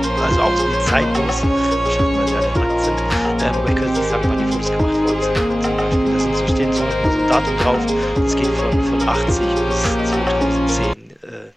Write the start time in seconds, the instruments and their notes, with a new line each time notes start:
Already playing: sub bass A#1, string quartet F3 A#3 C#4
0.03 synth arpeggio sound A#4, viola C5, shaker
0.17 synth arpeggio sound G#4, shaker
0.31 felt piano F4, synth arpeggio sound G#4, kick, shaker
0.45 synth arpeggio sound G#3, shaker
0.59 synth arpeggio sound G#4, shaker
0.73 synth arpeggio sound C#5, shaker
0.87 felt piano A#3, synth arpeggio sound G#4, kick, clap, shaker
1.01 synth arpeggio sound D#5, shaker
1.15 synth arpeggio sound G4, viola C#5, low woodblock, shaker
1.29 synth arpeggio sound C#5, low woodblock, shaker
1.43 string quartet G#3, felt piano C#4, synth arpeggio sound G#4, viola C#5, kick, shaker
1.57 synth arpeggio sound C#5, shaker
1.71 synth arpeggio sound A#4, shaker
1.85 synth arpeggio sound G#4, shaker
1.99 felt piano C#4, synth arpeggio sound G#4, kick, shaker
2.13 synth arpeggio sound G#3, shaker
2.27 synth arpeggio sound G#4, shaker
2.41 synth arpeggio sound C#5, shaker
2.55 felt piano F4, synth arpeggio sound G#4, viola A#4, kick, shaker
2.69 synth arpeggio sound D#5, shaker
2.83 synth arpeggio sound D#4, shaker
2.97 synth arpeggio sound G#5, shaker
3.11 felt piano A#3, synth arpeggio sound G#5, kick, clap, shaker
3.25 synth arpeggio sound G#4, low woodblock, shaker
3.39 viola G4, synth arpeggio sound G#5, shaker
3.53 synth arpeggio sound C5, shaker
3.67 sub bass G#1, string quartet D#3 G#3 C4, felt piano C4, synth arpeggio sound G#4, kick, shaker
3.81 synth arpeggio sound C5, shaker
3.95 synth arpeggio sound A#4, shaker
4.09 synth arpeggio sound G#4, shaker
4.23 felt piano C4, synth arpeggio sound G#4, kick, shaker
4.37 synth arpeggio sound G#3, shaker
4.52 synth arpeggio sound G#4, viola G#4, shaker
4.66 synth arpeggio sound C5, shaker
4.79 felt piano D#4, synth arpeggio sound G#4, kick, shaker
4.94 synth arpeggio sound D#5, shaker
5.07 synth arpeggio sound G4, shaker
5.22 synth arpeggio sound C5, shaker
5.36 felt piano A#3, synth arpeggio sound G#4, kick, clap, shaker
5.50 synth arpeggio sound C5, shaker
5.64 viola G#4, synth arpeggio sound A#4, low woodblock, shaker
5.78 synth arpeggio sound G#4, low woodblock, shaker
5.91 string quartet A#3, felt piano C4, synth arpeggio sound G#4, kick, shaker
6.06 synth arpeggio sound G#3, shaker
6.20 synth arpeggio sound G#4, shaker
6.34 synth arpeggio sound C5, shaker
6.48 felt piano C4, synth arpeggio sound G#4, kick, shaker
6.62 synth arpeggio sound D#5, shaker
6.76 synth arpeggio sound G4, viola A#4, shaker
6.91 synth arpeggio sound C5, shaker
7.04 felt piano D#4, synth arpeggio sound G#4, kick, shaker
7.19 synth arpeggio sound C5, shaker
7.32 synth arpeggio sound A#4, shaker
7.46 synth arpeggio sound G#4, shaker
7.60 felt piano A#3, synth arpeggio sound G#4, kick, clap, shaker
7.74 synth arpeggio sound G#3, low woodblock, shaker
7.88 synth arpeggio sound G#4, viola G#4, shaker
8.02 synth arpeggio sound C5, shaker
8.16 sub bass A#1, string quartet F3 C#4, felt piano C#4, synth arpeggio sound G#4, kick, shaker
8.30 synth arpeggio sound D#5, shaker
8.44 synth arpeggio sound G4, shaker
8.58 synth arpeggio sound C#5, shaker
8.72 felt piano C#4, synth arpeggio sound G#4, kick, shaker
8.86 synth arpeggio sound C#5, shaker
9.00 synth arpeggio sound A#4, viola A#4, shaker
9.14 synth arpeggio sound G#4, shaker
9.28 felt piano F4, viola G4, synth arpeggio sound G#4, kick, shaker
9.42 synth arpeggio sound G#3, shaker
9.56 synth arpeggio sound G#4, shaker
9.71 synth arpeggio sound C#5, shaker
9.85 felt piano A#3, synth arpeggio sound G#4, kick, clap, shaker
9.99 synth arpeggio sound D#5, shaker
10.13 synth arpeggio sound G4, low woodblock, shaker
10.27 synth arpeggio sound C#5, low woodblock, shaker
10.41 felt piano C#4, viola F4, synth arpeggio sound G#4, shaker
10.55 synth arpeggio sound C#5, shaker
10.69 synth arpeggio sound A#4, shaker
10.83 synth arpeggio sound G#4, shaker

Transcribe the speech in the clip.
also auch wie zeitlos, wahrscheinlich weil sie alle nackt sind, ähm, aber ich könnte nicht sagen, wann die Fotos gemacht worden sind, zum Beispiel. Da sind, stehen zwar manchmal so ein Datum drauf, das geht von, von 80 bis 2010, äh,